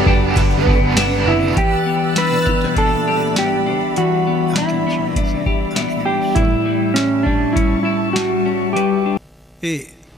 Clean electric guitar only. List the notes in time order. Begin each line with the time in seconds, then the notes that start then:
Already playing: F#3 B3
0.07 D4
0.37 D3
0.66 B3
0.97 D4
1.27 B3
1.56 E3 G4
1.86 B3
2.16 D4
2.46 B3
2.77 D4
3.08 G4
3.37 B3
3.67 D4
3.97 E3
4.27 B3
4.57 D4
4.87 B3
5.17 D4
5.46 G4
5.75 B3
6.06 D4
6.36 A2 E4
6.66 G3
7.26 G3
7.56 C#4
7.85 E4
8.16 G3
8.46 C#4
8.76 G3 B4
9.06 D4